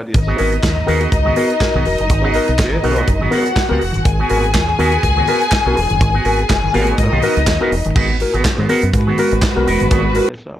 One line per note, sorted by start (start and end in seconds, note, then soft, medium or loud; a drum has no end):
0.14 0.32 G#1 loud
0.14 0.29 G#2 medium
0.14 0.29 D#3 medium
0.14 3.28 D#4 medium
0.14 3.28 D#5 medium
0.14 muted clean electric guitar stroke soft
0.14 kick loud
0.14 closed hi-hat medium
0.27 0.37 B3 medium
0.27 0.37 F#4 medium
0.27 0.38 G#4 medium
0.38 0.57 G#1 loud
0.38 0.56 B3 medium
0.38 0.53 F#4 medium
0.38 0.51 F#4 medium
0.38 0.50 G#4 medium
0.38 0.53 A#4 medium
0.38 open hi-hat medium
0.52 muted clean electric guitar stroke soft
0.52 closed hi-hat soft
0.63 0.81 D#2 medium
0.63 0.69 F#4 soft
0.63 0.69 A#4 soft
0.63 muted clean electric guitar stroke soft
0.63 kick loud
0.63 snare loud
0.63 clap medium
0.63 closed hi-hat medium
0.76 0.89 G#2 soft
0.76 0.89 D#3 soft
0.76 muted clean electric guitar stroke soft
0.87 1.06 D#2 medium
0.87 1.02 B3 medium
0.87 1.00 B3 medium
0.87 1.02 F#4 medium
0.87 1.00 F#4 medium
0.87 0.99 G#4 loud
0.87 1.02 A#4 medium
0.87 open hi-hat medium
1.00 1.10 B3 soft
1.00 1.11 F#4 medium
1.00 1.11 G#4 medium
1.00 closed hi-hat soft
1.11 1.30 C#2 medium
1.11 1.18 F#4 soft
1.11 1.18 A#4 soft
1.11 muted clean electric guitar stroke soft
1.11 kick medium
1.11 closed hi-hat medium
1.25 1.37 G#2 medium
1.25 1.37 D#3 medium
1.25 1.35 B3 medium
1.25 1.36 F#4 medium
1.25 1.36 G#4 medium
1.36 1.54 B3 medium
1.36 1.51 B3 medium
1.36 1.50 F#4 medium
1.36 1.51 F#4 medium
1.36 1.48 G#4 medium
1.36 1.51 A#4 medium
1.36 open hi-hat medium
1.50 muted clean electric guitar stroke soft
1.50 closed hi-hat soft
1.60 1.75 F#4 medium
1.60 1.76 A#4 medium
1.60 muted clean electric guitar stroke soft
1.60 kick loud
1.60 snare medium
1.60 clap medium
1.60 closed hi-hat medium
1.74 1.83 B1 medium
1.74 1.86 G#2 medium
1.74 1.87 D#3 medium
1.74 1.84 B3 medium
1.74 1.85 F#4 medium
1.74 1.85 G#4 medium
1.85 1.96 E1 medium
1.85 2.00 F#4 soft
1.85 2.00 A#4 medium
1.85 muted clean electric guitar stroke soft
1.85 open hi-hat medium
1.98 2.10 F#1 medium
1.98 muted clean electric guitar stroke soft
1.98 closed hi-hat soft
2.10 2.37 G#1 medium
2.10 2.25 G#2 medium
2.10 2.25 D#3 medium
2.10 muted clean electric guitar stroke soft
2.10 kick loud
2.10 closed hi-hat medium
2.23 2.33 B3 medium
2.23 2.33 F#4 medium
2.23 2.34 G#4 medium
2.34 2.52 B3 medium
2.34 2.47 F#4 medium
2.34 2.49 F#4 medium
2.34 2.46 G#4 medium
2.34 2.49 A#4 medium
2.34 open hi-hat medium
2.48 2.56 B1 medium
2.48 muted clean electric guitar stroke soft
2.48 closed hi-hat soft
2.58 2.77 G#1 medium
2.58 2.65 F#4 soft
2.58 2.65 A#4 soft
2.58 muted clean electric guitar stroke soft
2.58 kick loud
2.58 snare loud
2.58 clap medium
2.58 closed hi-hat medium
2.73 2.84 G#2 medium
2.73 2.84 D#3 medium
2.73 muted clean electric guitar stroke soft
2.83 3.01 B1 medium
2.83 2.98 B3 medium
2.83 2.97 B3 medium
2.83 2.98 F#4 medium
2.83 2.97 F#4 medium
2.83 2.96 G#4 medium
2.83 2.98 A#4 medium
2.83 open hi-hat medium
2.96 3.08 B3 soft
2.96 3.08 F#4 medium
2.96 3.09 G#4 medium
2.96 closed hi-hat soft
3.07 3.26 F#1 loud
3.07 3.13 F#4 soft
3.07 3.13 A#4 soft
3.07 muted clean electric guitar stroke soft
3.07 kick medium
3.07 closed hi-hat medium
3.21 3.33 G#2 medium
3.21 3.33 D#3 medium
3.21 3.31 B3 medium
3.21 3.32 F#4 medium
3.21 3.32 G#4 medium
3.31 3.46 B3 medium
3.31 3.50 B3 medium
3.31 3.46 F#4 medium
3.31 4.04 F#4 medium
3.31 3.45 F#4 medium
3.31 3.45 G#4 medium
3.31 3.46 A#4 medium
3.31 4.04 F#5 medium
3.31 open hi-hat medium
3.46 muted clean electric guitar stroke medium
3.46 closed hi-hat soft
3.56 muted clean electric guitar stroke soft
3.56 kick loud
3.56 snare loud
3.56 clap medium
3.56 closed hi-hat medium
3.69 3.78 C#2 medium
3.69 3.81 B3 medium
3.69 3.81 F#4 medium
3.69 3.82 G#4 medium
3.69 3.81 A#4 medium
3.81 3.91 E1 medium
3.81 muted clean electric guitar stroke soft
3.81 open hi-hat medium
3.93 4.03 F#1 medium
3.93 4.03 G#2 medium
3.93 4.03 D#3 medium
3.93 muted clean electric guitar stroke soft
3.93 closed hi-hat soft
4.04 4.23 G#1 medium
4.04 4.19 G#2 medium
4.04 4.19 D#3 medium
4.04 6.94 G#4 medium
4.04 6.94 G#5 loud
4.04 muted clean electric guitar stroke soft
4.04 kick loud
4.04 closed hi-hat medium
4.19 4.29 B3 medium
4.19 4.29 F#4 medium
4.19 4.30 G#4 medium
4.30 4.56 G#1 medium
4.30 4.48 B3 medium
4.30 4.44 F#4 medium
4.30 4.43 F#4 medium
4.30 4.42 G#4 medium
4.30 4.44 A#4 medium
4.30 open hi-hat medium
4.44 muted clean electric guitar stroke soft
4.44 closed hi-hat soft
4.54 4.72 D#2 medium
4.54 4.60 F#4 soft
4.54 4.60 A#4 soft
4.54 muted clean electric guitar stroke soft
4.54 kick loud
4.54 snare loud
4.54 clap medium
4.54 closed hi-hat medium
4.67 4.79 G#2 soft
4.67 4.79 D#3 soft
4.67 muted clean electric guitar stroke soft
4.78 4.96 D#2 medium
4.78 4.93 B3 medium
4.78 4.92 B3 medium
4.78 4.93 F#4 medium
4.78 4.92 F#4 loud
4.78 4.91 G#4 loud
4.78 4.93 A#4 medium
4.78 open hi-hat medium
4.92 5.02 B3 soft
4.92 5.02 F#4 medium
4.92 5.03 G#4 medium
4.92 closed hi-hat soft
5.03 5.21 C#2 loud
5.03 5.09 F#4 soft
5.03 5.09 A#4 soft
5.03 muted clean electric guitar stroke soft
5.03 kick medium
5.03 closed hi-hat medium
5.17 5.29 G#2 medium
5.17 5.29 D#3 medium
5.17 5.27 B3 medium
5.17 5.27 F#4 medium
5.17 5.28 G#4 medium
5.28 5.46 B3 medium
5.28 5.42 B3 medium
5.28 5.41 F#4 medium
5.28 5.42 F#4 medium
5.28 5.40 G#4 medium
5.28 5.42 A#4 medium
5.28 open hi-hat medium
5.41 muted clean electric guitar stroke soft
5.41 closed hi-hat soft
5.51 muted clean electric guitar stroke soft
5.51 kick loud
5.51 snare loud
5.51 clap loud
5.51 clap medium
5.51 closed hi-hat medium
5.65 5.74 B1 medium
5.65 5.75 B3 medium
5.65 5.78 B3 medium
5.65 5.75 F#4 medium
5.65 5.78 F#4 medium
5.65 5.76 G#4 medium
5.65 5.78 A#4 medium
5.76 5.86 E1 medium
5.76 muted clean electric guitar stroke soft
5.76 open hi-hat medium
5.90 6.01 F#1 medium
5.90 6.00 G#2 medium
5.90 6.00 D#3 medium
5.90 muted clean electric guitar stroke soft
5.90 closed hi-hat soft
6.01 6.19 G#1 medium
6.01 6.16 G#2 medium
6.01 6.15 D#3 medium
6.01 muted clean electric guitar stroke soft
6.01 kick loud
6.01 closed hi-hat medium
6.14 6.24 B3 medium
6.14 6.24 F#4 medium
6.14 6.24 G#4 medium
6.25 6.43 G#1 medium
6.25 6.43 B3 medium
6.25 6.37 F#4 medium
6.25 6.40 F#4 medium
6.25 6.37 G#4 medium
6.25 6.40 A#4 medium
6.25 open hi-hat medium
6.38 muted clean electric guitar stroke medium
6.38 closed hi-hat soft
6.49 6.67 F#1 medium
6.49 6.55 F#4 soft
6.49 6.55 A#4 soft
6.49 muted clean electric guitar stroke soft
6.49 kick loud
6.49 snare loud
6.49 clap loud
6.49 clap medium
6.49 closed hi-hat medium
6.63 6.75 G#2 medium
6.63 6.75 D#3 medium
6.63 muted clean electric guitar stroke soft
6.73 6.92 G#1 medium
6.73 6.87 B3 medium
6.73 6.88 B3 medium
6.73 6.87 F#4 medium
6.73 6.88 F#4 medium
6.73 6.86 G#4 loud
6.73 6.89 A#4 medium
6.73 open hi-hat medium
6.87 6.97 B3 medium
6.87 6.97 F#4 soft
6.87 6.98 G#4 medium
6.87 closed hi-hat soft
6.98 7.08 G#2 medium
6.98 7.94 D#4 medium
6.98 7.04 F#4 soft
6.98 7.04 A#4 soft
6.98 7.94 D#5 medium
6.98 kick medium
6.98 closed hi-hat medium
7.12 7.20 B1 medium
7.12 7.24 G#2 medium
7.12 7.24 D#3 medium
7.12 7.21 B3 medium
7.12 7.22 F#4 medium
7.12 7.22 G#4 medium
7.22 7.37 B3 medium
7.22 7.41 B3 medium
7.22 7.37 F#4 medium
7.22 7.36 F#4 medium
7.22 7.35 G#4 medium
7.22 7.37 A#4 medium
7.22 open hi-hat medium
7.37 7.44 C#2 medium
7.37 muted clean electric guitar stroke soft
7.37 closed hi-hat soft
7.47 7.57 D#2 loud
7.47 muted clean electric guitar stroke medium
7.47 kick loud
7.47 snare loud
7.47 clap medium
7.47 closed hi-hat medium
7.61 7.72 B3 medium
7.61 7.70 B3 medium
7.61 7.73 F#4 medium
7.61 7.71 F#4 medium
7.61 7.71 G#4 medium
7.61 7.73 A#4 medium
7.71 7.82 E1 medium
7.71 muted clean electric guitar stroke soft
7.71 open hi-hat medium
7.85 7.93 F#1 medium
7.85 7.95 G#2 medium
7.85 7.95 D#3 medium
7.85 muted clean electric guitar stroke soft
7.85 closed hi-hat soft
7.95 8.23 G#1 medium
7.95 8.11 G#2 medium
7.95 8.11 D#3 medium
7.95 8.16 B3 medium
7.95 8.09 F#4 medium
7.95 8.08 G#4 medium
7.95 kick loud
7.95 crash medium
8.09 muted clean electric guitar stroke soft
8.20 8.35 F#4 medium
8.20 8.35 A#4 medium
8.20 muted clean electric guitar stroke soft
8.20 open hi-hat medium
8.34 8.42 G#1 medium
8.34 8.43 B3 medium
8.34 8.44 F#4 medium
8.34 8.44 G#4 medium
8.34 closed hi-hat soft
8.44 8.50 F#4 soft
8.44 8.50 A#4 soft
8.44 muted clean electric guitar stroke soft
8.44 kick loud
8.44 snare loud
8.44 clap medium
8.44 clap loud
8.44 closed hi-hat medium
8.58 8.66 G#2 medium
8.58 8.70 G#2 medium
8.58 8.70 D#3 medium
8.58 8.68 B3 soft
8.58 8.68 F#4 soft
8.58 8.69 G#4 medium
8.69 8.89 B3 medium
8.69 8.84 B3 medium
8.69 8.82 F#4 loud
8.69 8.84 F#4 medium
8.69 8.81 G#4 loud
8.69 8.84 A#4 medium
8.69 open hi-hat medium
8.82 8.91 F#2 medium
8.82 muted clean electric guitar stroke soft
8.82 closed hi-hat soft
8.93 9.11 G#2 loud
8.93 10.29 G#3 medium
8.93 10.29 F#4 medium
8.93 8.99 F#4 soft
8.93 8.99 A#4 soft
8.93 10.29 B4 medium
8.93 muted clean electric guitar stroke soft
8.93 kick loud
8.93 closed hi-hat medium
9.07 9.19 G#2 medium
9.07 9.19 D#3 medium
9.07 9.17 B3 medium
9.07 9.18 F#4 medium
9.07 9.19 G#4 medium
9.18 9.33 B3 medium
9.18 9.36 B3 medium
9.18 9.33 F#4 medium
9.18 9.31 F#4 medium
9.18 9.33 A#4 medium
9.18 9.31 A#4 medium
9.18 open hi-hat medium
9.31 9.40 G#1 medium
9.31 muted clean electric guitar stroke soft
9.31 closed hi-hat soft
9.42 kick loud
9.42 snare loud
9.42 clap loud
9.42 clap medium
9.42 closed hi-hat medium
9.56 9.64 B1 medium
9.56 9.68 B3 medium
9.56 9.68 F#4 medium
9.56 9.68 A#4 medium
9.56 muted clean electric guitar stroke soft
9.66 9.77 E1 medium
9.66 9.87 B3 medium
9.66 9.80 F#4 medium
9.66 9.80 A#4 medium
9.66 open hi-hat medium
9.80 9.89 F#1 medium
9.80 9.90 G#2 medium
9.80 9.90 D#3 medium
9.80 muted clean electric guitar stroke medium
9.80 closed hi-hat soft
9.91 10.19 G#1 medium
9.91 10.06 G#2 medium
9.91 10.06 D#3 medium
9.91 10.11 B3 medium
9.91 10.04 F#4 medium
9.91 10.04 G#4 medium
9.91 kick loud
9.91 closed hi-hat medium
10.05 muted clean electric guitar stroke medium
10.15 10.29 F#4 medium
10.15 10.29 A#4 medium
10.15 muted clean electric guitar stroke soft
10.15 open hi-hat medium